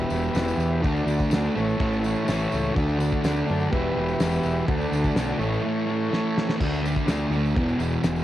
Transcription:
Already playing: E2 B2 G4 B4 E5
0.10 E1 E3, tambourine
0.15 B2
0.23 tambourine
0.34 E1 E2 B2, snare, tambourine, crash
0.39 E3
0.48 tambourine
0.57 E2, tambourine
0.81 D2 D3 A3 F#4 A4 D5, kick, tambourine, crash
0.87 D4
0.97 tambourine
1.06 D2 D4, tambourine
1.11 A3
1.20 kick, tambourine
1.30 D2 D3 A3, snare, tambourine, crash
1.35 D4
1.45 tambourine
1.55 A1 E3 A3 E4 A4 C#5, tambourine
1.60 A2
1.69 tambourine
1.78 A1 A2 E3, kick, crash
1.82 A3
1.93 tambourine
2.02 A3, tambourine
2.07 E3
2.16 tambourine
2.26 A1 A2 E3, snare, tambourine, crash
2.31 A3
2.40 tambourine
2.52 C#2, tambourine
2.73 D2 D3 A3 F#4 A4 D5, kick, tambourine, crash
2.79 D4
2.89 tambourine
2.99 D4, tambourine
3.03 A3
3.12 kick, tambourine
3.22 D2 D3 A3, snare, tambourine, crash
3.27 D4
3.46 F#2 D4, tambourine
3.51 A3
3.60 tambourine
3.70 E1 E2 G4 B4 E5, kick, crash
3.74 B2 E3
3.95 E1 E3
4.00 B2
4.08 tambourine
4.20 E1 E2 B2, snare, tambourine, crash
4.24 E3
4.32 tambourine
4.43 E1, tambourine
4.67 D2 D3 A3 F#4 A4 D5, kick, tambourine, crash
4.71 D4
4.81 tambourine
4.91 D2 D4, tambourine
4.96 A3
5.04 kick, tambourine
5.15 B1 D3 A3, snare, tambourine, crash
5.20 D4
5.30 tambourine
5.36 A1 A3 E4 A4 C#5
5.41 A2 E3, tambourine
5.53 tambourine
5.63 A2 E3
5.67 A3
5.86 A3
5.91 E3
6.10 A2 E3, snare
6.15 A3
6.38 snare
6.49 snare
6.59 D2 D3 A3, kick, crash, tambourine
6.64 D4
6.74 tambourine
6.82 D4, tambourine
6.87 A3
6.97 kick, tambourine
7.07 D2 D3 A3, snare, tambourine, crash
7.12 D4
7.30 D2 D4, tambourine
7.37 A3
7.46 tambourine
7.55 E1 E2 B2, kick, crash
7.59 E3
7.69 tambourine
7.79 E1 E3, tambourine
7.83 B2
7.93 tambourine
8.02 E1 E2 B2, snare, tambourine, crash
8.07 E3
8.16 tambourine

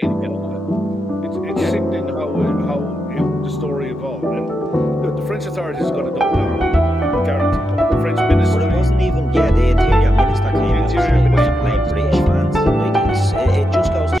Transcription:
0.03 G2 E3 A3 B3
0.68 E3 G3 A3
1.09 D4
1.23 E4
1.35 F#4
1.49 G4
1.56 F#2
1.61 E3 A3
1.68 C4
2.35 F2 D#3
2.41 G3 A3
2.46 D4
3.16 E2 D3 G3
3.21 F#4
4.22 E3 A3 G4 D5
4.37 B4
4.49 A4
4.61 G4
4.73 D2 D3 E3 B3 C4 F#4
5.74 F#5
5.80 E3 F#3 C4 D4 F#4 E5
5.93 D5
6.03 C5
6.13 B4
6.21 G4 A4 G5
6.31 G2 E3 A3 D4 F#4
6.47 E2
6.60 D2 F#4 F#5
6.73 E2 E4 E5
7.02 D4 D5
7.13 F#2 B3 B4
7.40 D4 D5
7.52 G2
7.78 E4 E5, muted upright bass stroke
7.90 A2 E3 A3 D4 F#4
8.18 F#4 F#5
8.29 F#2 E3 A3 D4 F#4
8.70 B1
9.09 C2
9.35 E3 A3 D4 E4 A4 E5
9.48 E1
9.78 F#4 F#5
9.88 F#1 A4 A5
10.18 G4 G5
10.28 G1
10.53 E3 A3 D4 G4
10.68 A1
10.96 F4 F5
11.08 B1
11.37 D4 D5
11.47 C#2
11.60 B1
11.73 A1
11.87 D2
12.12 D3 G3 C4 F4
12.26 F2
12.53 A4 A5, muted upright bass stroke
12.66 A2 E3 A3 D4 G4
12.94 G4 G5
13.05 G2
13.09 F#4 F#5
13.32 E4 E5, muted upright bass stroke
13.45 F#2 C4 C5
13.74 E4 E5
13.85 E2
14.12 F#4 F#5

